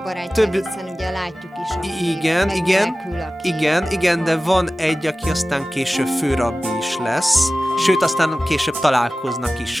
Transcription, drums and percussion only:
0, 0, Header, 1, 3, 480
1, 0, Start_track
1, 0, Tempo, 703400
1, 686, Time_signature, 3, 2, 24, 8
1, 6653, End_track
2, 0, Start_track
2, 0, Title_t, "Bombo"
2, 91, Note_on_c, 9, 37, 20
2, 160, Note_off_c, 9, 37, 0
2, 211, Note_on_c, 9, 37, 20
2, 211, Note_on_c, 9, 43, 70
2, 279, Note_off_c, 9, 37, 0
2, 279, Note_off_c, 9, 43, 0
2, 450, Note_on_c, 9, 37, 66
2, 518, Note_off_c, 9, 37, 0
2, 681, Note_on_c, 9, 43, 62
2, 749, Note_off_c, 9, 43, 0
2, 1166, Note_on_c, 9, 37, 64
2, 1166, Note_on_c, 9, 43, 65
2, 1234, Note_off_c, 9, 37, 0
2, 1234, Note_off_c, 9, 43, 0
2, 1526, Note_on_c, 9, 37, 19
2, 1594, Note_off_c, 9, 37, 0
2, 1649, Note_on_c, 9, 37, 19
2, 1649, Note_on_c, 9, 43, 64
2, 1717, Note_off_c, 9, 37, 0
2, 1717, Note_off_c, 9, 43, 0
2, 1885, Note_on_c, 9, 37, 66
2, 1953, Note_off_c, 9, 37, 0
2, 2124, Note_on_c, 9, 43, 64
2, 2192, Note_off_c, 9, 43, 0
2, 2249, Note_on_c, 9, 37, 19
2, 2317, Note_off_c, 9, 37, 0
2, 2365, Note_on_c, 9, 37, 21
2, 2434, Note_off_c, 9, 37, 0
2, 2609, Note_on_c, 9, 37, 62
2, 2609, Note_on_c, 9, 43, 63
2, 2677, Note_off_c, 9, 37, 0
2, 2677, Note_off_c, 9, 43, 0
2, 2972, Note_on_c, 9, 37, 18
2, 3041, Note_off_c, 9, 37, 0
2, 3096, Note_on_c, 9, 37, 22
2, 3096, Note_on_c, 9, 43, 64
2, 3164, Note_off_c, 9, 37, 0
2, 3164, Note_off_c, 9, 43, 0
2, 3337, Note_on_c, 9, 37, 69
2, 3406, Note_off_c, 9, 37, 0
2, 3573, Note_on_c, 9, 37, 26
2, 3573, Note_on_c, 9, 43, 83
2, 3641, Note_off_c, 9, 37, 0
2, 3641, Note_off_c, 9, 43, 0
2, 3818, Note_on_c, 9, 37, 26
2, 3886, Note_off_c, 9, 37, 0
2, 4297, Note_on_c, 9, 43, 82
2, 4365, Note_off_c, 9, 43, 0
2, 4662, Note_on_c, 9, 37, 24
2, 4730, Note_off_c, 9, 37, 0
2, 4781, Note_on_c, 9, 37, 26
2, 4849, Note_off_c, 9, 37, 0
2, 4898, Note_on_c, 9, 37, 58
2, 4967, Note_off_c, 9, 37, 0
2, 5018, Note_on_c, 9, 37, 26
2, 5018, Note_on_c, 9, 43, 84
2, 5086, Note_off_c, 9, 37, 0
2, 5086, Note_off_c, 9, 43, 0
2, 5255, Note_on_c, 9, 37, 27
2, 5323, Note_off_c, 9, 37, 0
2, 5611, Note_on_c, 9, 37, 56
2, 5679, Note_off_c, 9, 37, 0
2, 5724, Note_on_c, 9, 43, 81
2, 5793, Note_off_c, 9, 43, 0
2, 6093, Note_on_c, 9, 37, 25
2, 6162, Note_off_c, 9, 37, 0
2, 6209, Note_on_c, 9, 37, 28
2, 6277, Note_off_c, 9, 37, 0
2, 6328, Note_on_c, 9, 37, 60
2, 6396, Note_off_c, 9, 37, 0
2, 6451, Note_on_c, 9, 37, 24
2, 6451, Note_on_c, 9, 43, 79
2, 6520, Note_off_c, 9, 37, 0
2, 6520, Note_off_c, 9, 43, 0
2, 6653, End_track
3, 0, Start_track
3, 0, Title_t, "Drums"
3, 3571, Note_on_c, 9, 82, 81
3, 3639, Note_off_c, 9, 82, 0
3, 3812, Note_on_c, 9, 82, 28
3, 3881, Note_off_c, 9, 82, 0
3, 4049, Note_on_c, 9, 82, 85
3, 4117, Note_off_c, 9, 82, 0
3, 4168, Note_on_c, 9, 82, 30
3, 4236, Note_off_c, 9, 82, 0
3, 4526, Note_on_c, 9, 82, 104
3, 4594, Note_off_c, 9, 82, 0
3, 4648, Note_on_c, 9, 82, 31
3, 4716, Note_off_c, 9, 82, 0
3, 5004, Note_on_c, 9, 82, 90
3, 5072, Note_off_c, 9, 82, 0
3, 5248, Note_on_c, 9, 82, 30
3, 5316, Note_off_c, 9, 82, 0
3, 5484, Note_on_c, 9, 82, 96
3, 5552, Note_off_c, 9, 82, 0
3, 5612, Note_on_c, 9, 82, 29
3, 5680, Note_off_c, 9, 82, 0
3, 5966, Note_on_c, 9, 82, 108
3, 6034, Note_off_c, 9, 82, 0
3, 6089, Note_on_c, 9, 82, 32
3, 6157, Note_off_c, 9, 82, 0
3, 6448, Note_on_c, 9, 82, 97
3, 6517, Note_off_c, 9, 82, 0
3, 6653, End_track
0, 0, End_of_file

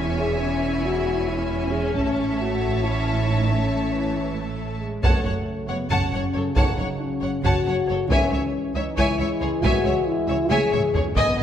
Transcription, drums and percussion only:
0, 0, Header, 1, 2, 480
1, 0, Start_track
1, 0, Tempo, 438276
1, 474, Time_signature, 7, 3, 24, 8
1, 12515, End_track
2, 0, Start_track
2, 0, Title_t, "Taiko and cinematic ensemble drums"
2, 2154, Note_on_c, 9, 41, 54
2, 2264, Note_off_c, 9, 41, 0
2, 2881, Note_on_c, 9, 41, 28
2, 2991, Note_off_c, 9, 41, 0
2, 5512, Note_on_c, 9, 41, 79
2, 5622, Note_off_c, 9, 41, 0
2, 6473, Note_on_c, 9, 41, 62
2, 6582, Note_off_c, 9, 41, 0
2, 7186, Note_on_c, 9, 41, 80
2, 7296, Note_off_c, 9, 41, 0
2, 8155, Note_on_c, 9, 41, 64
2, 8265, Note_off_c, 9, 41, 0
2, 8874, Note_on_c, 9, 41, 89
2, 8983, Note_off_c, 9, 41, 0
2, 9837, Note_on_c, 9, 41, 64
2, 9946, Note_off_c, 9, 41, 0
2, 10555, Note_on_c, 9, 41, 87
2, 10664, Note_off_c, 9, 41, 0
2, 11512, Note_on_c, 9, 48, 63
2, 11621, Note_off_c, 9, 48, 0
2, 11753, Note_on_c, 9, 45, 80
2, 11863, Note_off_c, 9, 45, 0
2, 11988, Note_on_c, 9, 43, 85
2, 12098, Note_off_c, 9, 43, 0
2, 12227, Note_on_c, 9, 41, 86
2, 12336, Note_off_c, 9, 41, 0
2, 12515, End_track
0, 0, End_of_file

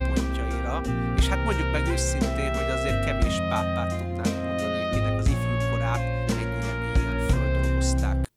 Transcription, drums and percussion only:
0, 0, Header, 1, 2, 480
1, 0, Start_track
1, 0, Tempo, 678273
1, 841, Time_signature, 6, 3, 24, 8
1, 5836, End_track
2, 0, Start_track
2, 0, Title_t, "Drums"
2, 115, Note_on_c, 9, 42, 102
2, 121, Note_on_c, 9, 38, 110
2, 185, Note_off_c, 9, 42, 0
2, 191, Note_off_c, 9, 38, 0
2, 356, Note_on_c, 9, 42, 50
2, 427, Note_off_c, 9, 42, 0
2, 596, Note_on_c, 9, 42, 45
2, 666, Note_off_c, 9, 42, 0
2, 838, Note_on_c, 9, 36, 106
2, 838, Note_on_c, 9, 42, 78
2, 909, Note_off_c, 9, 36, 0
2, 909, Note_off_c, 9, 42, 0
2, 1074, Note_on_c, 9, 42, 48
2, 1145, Note_off_c, 9, 42, 0
2, 1312, Note_on_c, 9, 42, 48
2, 1383, Note_off_c, 9, 42, 0
2, 1562, Note_on_c, 9, 42, 91
2, 1568, Note_on_c, 9, 38, 102
2, 1632, Note_off_c, 9, 42, 0
2, 1639, Note_off_c, 9, 38, 0
2, 1797, Note_on_c, 9, 42, 47
2, 1808, Note_on_c, 9, 38, 35
2, 1868, Note_off_c, 9, 42, 0
2, 1878, Note_off_c, 9, 38, 0
2, 2040, Note_on_c, 9, 42, 47
2, 2111, Note_off_c, 9, 42, 0
2, 2274, Note_on_c, 9, 42, 70
2, 2280, Note_on_c, 9, 36, 102
2, 2345, Note_off_c, 9, 42, 0
2, 2351, Note_off_c, 9, 36, 0
2, 2518, Note_on_c, 9, 42, 51
2, 2588, Note_off_c, 9, 42, 0
2, 2758, Note_on_c, 9, 42, 47
2, 2828, Note_off_c, 9, 42, 0
2, 3005, Note_on_c, 9, 42, 104
2, 3011, Note_on_c, 9, 38, 99
2, 3075, Note_off_c, 9, 42, 0
2, 3081, Note_off_c, 9, 38, 0
2, 3243, Note_on_c, 9, 42, 56
2, 3314, Note_off_c, 9, 42, 0
2, 3487, Note_on_c, 9, 42, 46
2, 3558, Note_off_c, 9, 42, 0
2, 3724, Note_on_c, 9, 36, 105
2, 3725, Note_on_c, 9, 42, 83
2, 3795, Note_off_c, 9, 36, 0
2, 3796, Note_off_c, 9, 42, 0
2, 3964, Note_on_c, 9, 42, 51
2, 4034, Note_off_c, 9, 42, 0
2, 4205, Note_on_c, 9, 42, 45
2, 4275, Note_off_c, 9, 42, 0
2, 4447, Note_on_c, 9, 42, 96
2, 4453, Note_on_c, 9, 38, 103
2, 4518, Note_off_c, 9, 42, 0
2, 4524, Note_off_c, 9, 38, 0
2, 4681, Note_on_c, 9, 42, 53
2, 4691, Note_on_c, 9, 38, 36
2, 4752, Note_off_c, 9, 42, 0
2, 4762, Note_off_c, 9, 38, 0
2, 4921, Note_on_c, 9, 36, 85
2, 4925, Note_on_c, 9, 42, 49
2, 4992, Note_off_c, 9, 36, 0
2, 4996, Note_off_c, 9, 42, 0
2, 5162, Note_on_c, 9, 42, 75
2, 5163, Note_on_c, 9, 36, 100
2, 5233, Note_off_c, 9, 36, 0
2, 5233, Note_off_c, 9, 42, 0
2, 5400, Note_on_c, 9, 42, 54
2, 5471, Note_off_c, 9, 42, 0
2, 5647, Note_on_c, 9, 42, 50
2, 5718, Note_off_c, 9, 42, 0
2, 5836, End_track
0, 0, End_of_file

